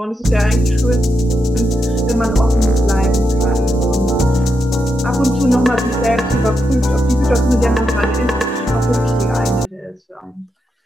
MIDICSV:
0, 0, Header, 1, 4, 480
1, 0, Start_track
1, 0, Key_signature, -2, "major"
1, 0, Tempo, 526316
1, 230, Time_signature, 4, 2, 24, 8
1, 8803, End_track
2, 0, Start_track
2, 0, Title_t, "Tine electric piano"
2, 0, Program_c, 0, 4
2, 218, Note_on_c, 0, 53, 86
2, 225, Note_on_c, 0, 58, 82
2, 232, Note_on_c, 0, 60, 81
2, 240, Note_on_c, 0, 62, 76
2, 247, Note_on_c, 0, 69, 95
2, 394, Control_c, 0, 64, 127
2, 421, Note_off_c, 0, 53, 0
2, 424, Note_off_c, 0, 58, 0
2, 428, Note_off_c, 0, 60, 0
2, 432, Note_off_c, 0, 62, 0
2, 435, Note_off_c, 0, 69, 0
2, 459, Note_on_c, 0, 53, 73
2, 466, Note_on_c, 0, 58, 70
2, 473, Note_on_c, 0, 60, 72
2, 481, Note_on_c, 0, 62, 73
2, 488, Note_on_c, 0, 65, 86
2, 757, Note_off_c, 0, 53, 0
2, 761, Note_off_c, 0, 58, 0
2, 764, Note_off_c, 0, 60, 0
2, 768, Note_off_c, 0, 62, 0
2, 772, Note_off_c, 0, 65, 0
2, 829, Note_on_c, 0, 53, 79
2, 836, Note_on_c, 0, 58, 73
2, 844, Note_on_c, 0, 60, 75
2, 851, Note_on_c, 0, 62, 70
2, 858, Note_on_c, 0, 69, 85
2, 1119, Note_off_c, 0, 53, 0
2, 1122, Note_off_c, 0, 58, 0
2, 1126, Note_off_c, 0, 60, 0
2, 1130, Note_off_c, 0, 62, 0
2, 1133, Note_off_c, 0, 69, 0
2, 1177, Note_on_c, 0, 53, 81
2, 1184, Note_on_c, 0, 58, 72
2, 1192, Note_on_c, 0, 60, 74
2, 1199, Note_on_c, 0, 62, 72
2, 1206, Note_on_c, 0, 69, 91
2, 1476, Note_off_c, 0, 53, 0
2, 1480, Note_off_c, 0, 58, 0
2, 1484, Note_off_c, 0, 60, 0
2, 1487, Note_off_c, 0, 62, 0
2, 1491, Note_off_c, 0, 69, 0
2, 1550, Note_on_c, 0, 53, 80
2, 1558, Note_on_c, 0, 58, 69
2, 1565, Note_on_c, 0, 60, 72
2, 1572, Note_on_c, 0, 62, 75
2, 1579, Note_on_c, 0, 69, 84
2, 1743, Note_off_c, 0, 53, 0
2, 1747, Note_off_c, 0, 58, 0
2, 1751, Note_off_c, 0, 60, 0
2, 1754, Note_off_c, 0, 62, 0
2, 1758, Note_off_c, 0, 69, 0
2, 1790, Note_on_c, 0, 53, 78
2, 1797, Note_on_c, 0, 58, 75
2, 1804, Note_on_c, 0, 60, 70
2, 1812, Note_on_c, 0, 62, 68
2, 1819, Note_on_c, 0, 69, 89
2, 2079, Note_off_c, 0, 53, 0
2, 2083, Note_off_c, 0, 58, 0
2, 2086, Note_off_c, 0, 60, 0
2, 2090, Note_off_c, 0, 62, 0
2, 2094, Note_off_c, 0, 69, 0
2, 2138, Note_on_c, 0, 53, 85
2, 2144, Note_on_c, 0, 58, 81
2, 2151, Note_on_c, 0, 60, 82
2, 2159, Note_on_c, 0, 62, 78
2, 2166, Note_on_c, 0, 69, 100
2, 2341, Note_off_c, 0, 53, 0
2, 2344, Note_off_c, 0, 58, 0
2, 2347, Note_off_c, 0, 60, 0
2, 2351, Note_off_c, 0, 62, 0
2, 2355, Note_off_c, 0, 69, 0
2, 2377, Note_on_c, 0, 53, 75
2, 2384, Note_on_c, 0, 58, 71
2, 2391, Note_on_c, 0, 60, 68
2, 2399, Note_on_c, 0, 62, 70
2, 2406, Note_on_c, 0, 72, 83
2, 2676, Note_off_c, 0, 53, 0
2, 2680, Note_off_c, 0, 58, 0
2, 2683, Note_off_c, 0, 60, 0
2, 2687, Note_off_c, 0, 62, 0
2, 2691, Note_off_c, 0, 72, 0
2, 2748, Note_on_c, 0, 53, 79
2, 2755, Note_on_c, 0, 58, 75
2, 2763, Note_on_c, 0, 60, 69
2, 2770, Note_on_c, 0, 62, 72
2, 2777, Note_on_c, 0, 69, 85
2, 3038, Note_off_c, 0, 53, 0
2, 3042, Note_off_c, 0, 58, 0
2, 3045, Note_off_c, 0, 60, 0
2, 3049, Note_off_c, 0, 62, 0
2, 3053, Note_off_c, 0, 69, 0
2, 3098, Note_on_c, 0, 53, 85
2, 3105, Note_on_c, 0, 58, 75
2, 3112, Note_on_c, 0, 60, 78
2, 3119, Note_on_c, 0, 62, 76
2, 3126, Note_on_c, 0, 70, 94
2, 3397, Note_off_c, 0, 53, 0
2, 3400, Note_off_c, 0, 58, 0
2, 3404, Note_off_c, 0, 60, 0
2, 3408, Note_off_c, 0, 62, 0
2, 3411, Note_off_c, 0, 70, 0
2, 3470, Note_on_c, 0, 53, 77
2, 3477, Note_on_c, 0, 58, 72
2, 3484, Note_on_c, 0, 60, 70
2, 3491, Note_on_c, 0, 62, 74
2, 3499, Note_on_c, 0, 65, 86
2, 3663, Note_off_c, 0, 53, 0
2, 3666, Note_off_c, 0, 58, 0
2, 3670, Note_off_c, 0, 60, 0
2, 3674, Note_off_c, 0, 62, 0
2, 3678, Note_off_c, 0, 65, 0
2, 3710, Note_on_c, 0, 53, 79
2, 3718, Note_on_c, 0, 58, 70
2, 3724, Note_on_c, 0, 60, 71
2, 3731, Note_on_c, 0, 62, 72
2, 3739, Note_on_c, 0, 69, 88
2, 3817, Note_on_c, 0, 54, 89
2, 3824, Note_off_c, 0, 53, 0
2, 3824, Note_on_c, 0, 59, 87
2, 3828, Note_off_c, 0, 58, 0
2, 3831, Note_off_c, 0, 60, 0
2, 3831, Note_on_c, 0, 61, 85
2, 3835, Note_off_c, 0, 62, 0
2, 3838, Note_off_c, 0, 69, 0
2, 3838, Note_on_c, 0, 63, 84
2, 3842, Control_c, 0, 64, 0
2, 3846, Note_on_c, 0, 70, 103
2, 4006, Control_c, 0, 64, 127
2, 4217, Note_off_c, 0, 54, 0
2, 4221, Note_off_c, 0, 59, 0
2, 4224, Note_off_c, 0, 61, 0
2, 4228, Note_off_c, 0, 63, 0
2, 4231, Note_off_c, 0, 70, 0
2, 4298, Note_on_c, 0, 54, 75
2, 4305, Note_on_c, 0, 59, 71
2, 4312, Note_on_c, 0, 61, 71
2, 4320, Note_on_c, 0, 63, 72
2, 4327, Note_on_c, 0, 70, 83
2, 4597, Note_off_c, 0, 54, 0
2, 4600, Note_off_c, 0, 59, 0
2, 4604, Note_off_c, 0, 61, 0
2, 4608, Note_off_c, 0, 63, 0
2, 4611, Note_off_c, 0, 70, 0
2, 4669, Note_on_c, 0, 54, 79
2, 4676, Note_on_c, 0, 59, 71
2, 4684, Note_on_c, 0, 61, 71
2, 4691, Note_on_c, 0, 63, 73
2, 4698, Note_on_c, 0, 70, 86
2, 4959, Note_off_c, 0, 54, 0
2, 4962, Note_off_c, 0, 59, 0
2, 4966, Note_off_c, 0, 61, 0
2, 4970, Note_off_c, 0, 63, 0
2, 4973, Note_off_c, 0, 70, 0
2, 5019, Note_on_c, 0, 54, 81
2, 5026, Note_on_c, 0, 59, 74
2, 5033, Note_on_c, 0, 61, 75
2, 5041, Note_on_c, 0, 63, 76
2, 5048, Note_on_c, 0, 68, 89
2, 5317, Note_off_c, 0, 54, 0
2, 5321, Note_off_c, 0, 59, 0
2, 5325, Note_off_c, 0, 61, 0
2, 5328, Note_off_c, 0, 63, 0
2, 5332, Note_off_c, 0, 68, 0
2, 5390, Note_on_c, 0, 54, 80
2, 5397, Note_on_c, 0, 59, 74
2, 5404, Note_on_c, 0, 61, 75
2, 5411, Note_on_c, 0, 63, 71
2, 5419, Note_on_c, 0, 70, 87
2, 5583, Note_off_c, 0, 54, 0
2, 5587, Note_off_c, 0, 59, 0
2, 5590, Note_off_c, 0, 61, 0
2, 5594, Note_off_c, 0, 63, 0
2, 5597, Note_off_c, 0, 70, 0
2, 5631, Note_on_c, 0, 54, 81
2, 5639, Note_on_c, 0, 59, 72
2, 5645, Note_on_c, 0, 61, 70
2, 5653, Note_on_c, 0, 63, 73
2, 5660, Note_on_c, 0, 70, 88
2, 5739, Note_on_c, 0, 55, 91
2, 5745, Note_off_c, 0, 54, 0
2, 5746, Note_on_c, 0, 60, 86
2, 5748, Note_off_c, 0, 59, 0
2, 5752, Note_off_c, 0, 61, 0
2, 5754, Note_on_c, 0, 62, 86
2, 5755, Note_off_c, 0, 63, 0
2, 5759, Note_off_c, 0, 70, 0
2, 5761, Note_on_c, 0, 64, 83
2, 5763, Control_c, 0, 64, 0
2, 5768, Note_on_c, 0, 71, 99
2, 5901, Control_c, 0, 64, 127
2, 6138, Note_off_c, 0, 55, 0
2, 6142, Note_off_c, 0, 60, 0
2, 6145, Note_off_c, 0, 62, 0
2, 6149, Note_off_c, 0, 64, 0
2, 6153, Note_off_c, 0, 71, 0
2, 6218, Note_on_c, 0, 55, 77
2, 6226, Note_on_c, 0, 60, 71
2, 6233, Note_on_c, 0, 62, 72
2, 6240, Note_on_c, 0, 64, 73
2, 6247, Note_on_c, 0, 71, 83
2, 6517, Note_off_c, 0, 55, 0
2, 6521, Note_off_c, 0, 60, 0
2, 6524, Note_off_c, 0, 62, 0
2, 6528, Note_off_c, 0, 64, 0
2, 6531, Note_off_c, 0, 71, 0
2, 6591, Note_on_c, 0, 55, 78
2, 6598, Note_on_c, 0, 60, 76
2, 6605, Note_on_c, 0, 62, 72
2, 6613, Note_on_c, 0, 64, 74
2, 6620, Note_on_c, 0, 74, 90
2, 6880, Note_off_c, 0, 55, 0
2, 6883, Note_off_c, 0, 60, 0
2, 6887, Note_off_c, 0, 62, 0
2, 6891, Note_off_c, 0, 64, 0
2, 6894, Note_off_c, 0, 74, 0
2, 6940, Note_on_c, 0, 55, 82
2, 6947, Note_on_c, 0, 60, 73
2, 6954, Note_on_c, 0, 62, 74
2, 6961, Note_on_c, 0, 64, 78
2, 6968, Note_on_c, 0, 66, 91
2, 7238, Note_off_c, 0, 55, 0
2, 7241, Note_off_c, 0, 60, 0
2, 7245, Note_off_c, 0, 62, 0
2, 7248, Note_off_c, 0, 64, 0
2, 7252, Note_off_c, 0, 66, 0
2, 7310, Note_on_c, 0, 55, 81
2, 7317, Note_on_c, 0, 60, 72
2, 7325, Note_on_c, 0, 62, 73
2, 7332, Note_on_c, 0, 64, 71
2, 7339, Note_on_c, 0, 71, 88
2, 7503, Note_off_c, 0, 55, 0
2, 7507, Note_off_c, 0, 60, 0
2, 7511, Note_off_c, 0, 62, 0
2, 7514, Note_off_c, 0, 64, 0
2, 7518, Note_off_c, 0, 71, 0
2, 7551, Note_on_c, 0, 55, 78
2, 7558, Note_on_c, 0, 60, 74
2, 7565, Note_on_c, 0, 62, 74
2, 7572, Note_on_c, 0, 64, 69
2, 7580, Note_on_c, 0, 71, 83
2, 7840, Note_off_c, 0, 55, 0
2, 7843, Note_off_c, 0, 60, 0
2, 7847, Note_off_c, 0, 62, 0
2, 7850, Note_off_c, 0, 64, 0
2, 7854, Note_off_c, 0, 71, 0
2, 7898, Note_on_c, 0, 58, 87
2, 7906, Note_on_c, 0, 60, 79
2, 7913, Note_on_c, 0, 62, 81
2, 7920, Note_on_c, 0, 65, 78
2, 7923, Control_c, 0, 64, 0
2, 7927, Note_on_c, 0, 69, 97
2, 8072, Control_c, 0, 64, 127
2, 8101, Note_off_c, 0, 58, 0
2, 8105, Note_off_c, 0, 60, 0
2, 8108, Note_off_c, 0, 62, 0
2, 8112, Note_off_c, 0, 65, 0
2, 8115, Note_off_c, 0, 69, 0
2, 8138, Note_on_c, 0, 58, 77
2, 8146, Note_on_c, 0, 60, 74
2, 8153, Note_on_c, 0, 62, 74
2, 8160, Note_on_c, 0, 65, 71
2, 8167, Note_on_c, 0, 72, 82
2, 8437, Note_off_c, 0, 58, 0
2, 8441, Note_off_c, 0, 60, 0
2, 8444, Note_off_c, 0, 62, 0
2, 8448, Note_off_c, 0, 65, 0
2, 8451, Note_off_c, 0, 72, 0
2, 8510, Note_on_c, 0, 58, 79
2, 8516, Note_on_c, 0, 60, 72
2, 8523, Note_on_c, 0, 62, 70
2, 8531, Note_on_c, 0, 65, 71
2, 8538, Note_on_c, 0, 70, 85
2, 8799, Note_off_c, 0, 58, 0
2, 8802, Note_off_c, 0, 60, 0
2, 8803, Note_off_c, 0, 62, 0
2, 8803, Note_off_c, 0, 65, 0
2, 8803, Note_off_c, 0, 70, 0
2, 8803, End_track
3, 0, Start_track
3, 0, Title_t, "Upright bass"
3, 0, Program_c, 1, 32
3, 230, Note_on_c, 1, 34, 80
3, 2114, Note_off_c, 1, 34, 0
3, 2149, Note_on_c, 1, 34, 81
3, 3796, Note_off_c, 1, 34, 0
3, 3830, Note_on_c, 1, 35, 78
3, 5713, Note_off_c, 1, 35, 0
3, 5750, Note_on_c, 1, 36, 79
3, 7634, Note_off_c, 1, 36, 0
3, 7910, Note_on_c, 1, 34, 80
3, 8803, Note_off_c, 1, 34, 0
3, 8803, End_track
4, 0, Start_track
4, 0, Title_t, "Drums"
4, 229, Note_on_c, 9, 82, 69
4, 320, Note_off_c, 9, 82, 0
4, 362, Note_on_c, 9, 82, 54
4, 453, Note_off_c, 9, 82, 0
4, 467, Note_on_c, 9, 82, 87
4, 558, Note_off_c, 9, 82, 0
4, 598, Note_on_c, 9, 82, 57
4, 689, Note_off_c, 9, 82, 0
4, 710, Note_on_c, 9, 82, 74
4, 801, Note_off_c, 9, 82, 0
4, 842, Note_on_c, 9, 82, 52
4, 933, Note_off_c, 9, 82, 0
4, 942, Note_on_c, 9, 82, 91
4, 1033, Note_off_c, 9, 82, 0
4, 1084, Note_on_c, 9, 82, 52
4, 1175, Note_off_c, 9, 82, 0
4, 1187, Note_on_c, 9, 82, 66
4, 1279, Note_off_c, 9, 82, 0
4, 1318, Note_on_c, 9, 82, 53
4, 1409, Note_off_c, 9, 82, 0
4, 1433, Note_on_c, 9, 82, 81
4, 1524, Note_off_c, 9, 82, 0
4, 1559, Note_on_c, 9, 82, 52
4, 1650, Note_off_c, 9, 82, 0
4, 1665, Note_on_c, 9, 82, 77
4, 1757, Note_off_c, 9, 82, 0
4, 1801, Note_on_c, 9, 82, 57
4, 1892, Note_off_c, 9, 82, 0
4, 1906, Note_on_c, 9, 82, 77
4, 1997, Note_off_c, 9, 82, 0
4, 2043, Note_on_c, 9, 82, 53
4, 2134, Note_off_c, 9, 82, 0
4, 2149, Note_on_c, 9, 82, 70
4, 2240, Note_off_c, 9, 82, 0
4, 2282, Note_on_c, 9, 82, 51
4, 2373, Note_off_c, 9, 82, 0
4, 2388, Note_on_c, 9, 82, 83
4, 2479, Note_off_c, 9, 82, 0
4, 2519, Note_on_c, 9, 82, 54
4, 2610, Note_off_c, 9, 82, 0
4, 2631, Note_on_c, 9, 82, 76
4, 2722, Note_off_c, 9, 82, 0
4, 2763, Note_on_c, 9, 82, 48
4, 2854, Note_off_c, 9, 82, 0
4, 2863, Note_on_c, 9, 82, 92
4, 2954, Note_off_c, 9, 82, 0
4, 3005, Note_on_c, 9, 82, 53
4, 3096, Note_off_c, 9, 82, 0
4, 3108, Note_on_c, 9, 82, 69
4, 3199, Note_off_c, 9, 82, 0
4, 3238, Note_on_c, 9, 82, 53
4, 3330, Note_off_c, 9, 82, 0
4, 3353, Note_on_c, 9, 82, 78
4, 3444, Note_off_c, 9, 82, 0
4, 3478, Note_on_c, 9, 82, 51
4, 3569, Note_off_c, 9, 82, 0
4, 3585, Note_on_c, 9, 82, 77
4, 3676, Note_off_c, 9, 82, 0
4, 3720, Note_on_c, 9, 82, 55
4, 3811, Note_off_c, 9, 82, 0
4, 3824, Note_on_c, 9, 82, 76
4, 3916, Note_off_c, 9, 82, 0
4, 3962, Note_on_c, 9, 82, 52
4, 4053, Note_off_c, 9, 82, 0
4, 4068, Note_on_c, 9, 82, 72
4, 4159, Note_off_c, 9, 82, 0
4, 4202, Note_on_c, 9, 82, 53
4, 4293, Note_off_c, 9, 82, 0
4, 4307, Note_on_c, 9, 82, 86
4, 4398, Note_off_c, 9, 82, 0
4, 4438, Note_on_c, 9, 82, 57
4, 4529, Note_off_c, 9, 82, 0
4, 4550, Note_on_c, 9, 82, 74
4, 4642, Note_off_c, 9, 82, 0
4, 4682, Note_on_c, 9, 82, 50
4, 4773, Note_off_c, 9, 82, 0
4, 4783, Note_on_c, 9, 82, 88
4, 4874, Note_off_c, 9, 82, 0
4, 4925, Note_on_c, 9, 82, 54
4, 5016, Note_off_c, 9, 82, 0
4, 5028, Note_on_c, 9, 82, 69
4, 5120, Note_off_c, 9, 82, 0
4, 5159, Note_on_c, 9, 82, 53
4, 5162, Note_on_c, 9, 37, 84
4, 5250, Note_off_c, 9, 82, 0
4, 5253, Note_off_c, 9, 37, 0
4, 5270, Note_on_c, 9, 37, 88
4, 5275, Note_on_c, 9, 82, 82
4, 5362, Note_off_c, 9, 37, 0
4, 5366, Note_off_c, 9, 82, 0
4, 5400, Note_on_c, 9, 82, 52
4, 5491, Note_off_c, 9, 82, 0
4, 5507, Note_on_c, 9, 82, 78
4, 5598, Note_off_c, 9, 82, 0
4, 5641, Note_on_c, 9, 37, 97
4, 5643, Note_on_c, 9, 82, 57
4, 5732, Note_off_c, 9, 37, 0
4, 5734, Note_off_c, 9, 82, 0
4, 5747, Note_on_c, 9, 82, 79
4, 5838, Note_off_c, 9, 82, 0
4, 5884, Note_on_c, 9, 82, 50
4, 5975, Note_off_c, 9, 82, 0
4, 5990, Note_on_c, 9, 82, 69
4, 6081, Note_off_c, 9, 82, 0
4, 6123, Note_on_c, 9, 82, 55
4, 6214, Note_off_c, 9, 82, 0
4, 6229, Note_on_c, 9, 82, 85
4, 6320, Note_off_c, 9, 82, 0
4, 6360, Note_on_c, 9, 82, 55
4, 6452, Note_off_c, 9, 82, 0
4, 6473, Note_on_c, 9, 82, 72
4, 6564, Note_off_c, 9, 82, 0
4, 6604, Note_on_c, 9, 82, 49
4, 6696, Note_off_c, 9, 82, 0
4, 6704, Note_on_c, 9, 82, 94
4, 6795, Note_off_c, 9, 82, 0
4, 6847, Note_on_c, 9, 82, 56
4, 6938, Note_off_c, 9, 82, 0
4, 6949, Note_on_c, 9, 82, 71
4, 7041, Note_off_c, 9, 82, 0
4, 7080, Note_on_c, 9, 82, 53
4, 7083, Note_on_c, 9, 37, 86
4, 7171, Note_off_c, 9, 82, 0
4, 7174, Note_off_c, 9, 37, 0
4, 7191, Note_on_c, 9, 37, 86
4, 7195, Note_on_c, 9, 82, 78
4, 7282, Note_off_c, 9, 37, 0
4, 7286, Note_off_c, 9, 82, 0
4, 7327, Note_on_c, 9, 37, 89
4, 7418, Note_off_c, 9, 37, 0
4, 7427, Note_on_c, 9, 82, 79
4, 7518, Note_off_c, 9, 82, 0
4, 7560, Note_on_c, 9, 37, 96
4, 7562, Note_on_c, 9, 82, 57
4, 7651, Note_off_c, 9, 37, 0
4, 7653, Note_off_c, 9, 82, 0
4, 7666, Note_on_c, 9, 82, 75
4, 7670, Note_on_c, 9, 37, 99
4, 7757, Note_off_c, 9, 82, 0
4, 7761, Note_off_c, 9, 37, 0
4, 7803, Note_on_c, 9, 82, 53
4, 7894, Note_off_c, 9, 82, 0
4, 7908, Note_on_c, 9, 82, 71
4, 8000, Note_off_c, 9, 82, 0
4, 8042, Note_on_c, 9, 82, 54
4, 8133, Note_off_c, 9, 82, 0
4, 8148, Note_on_c, 9, 82, 81
4, 8239, Note_off_c, 9, 82, 0
4, 8278, Note_on_c, 9, 82, 54
4, 8370, Note_off_c, 9, 82, 0
4, 8390, Note_on_c, 9, 82, 76
4, 8482, Note_off_c, 9, 82, 0
4, 8523, Note_on_c, 9, 82, 52
4, 8614, Note_off_c, 9, 82, 0
4, 8623, Note_on_c, 9, 82, 96
4, 8714, Note_off_c, 9, 82, 0
4, 8765, Note_on_c, 9, 82, 55
4, 8803, Note_off_c, 9, 82, 0
4, 8803, End_track
0, 0, End_of_file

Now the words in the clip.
Und es ist ja eigentlich schön, wenn man offen bleiben kann und ab und zu nochmal sich selbst überprüft, ob die Situation, in der man gerade ist, auch wirklich die geeignete ist für einen.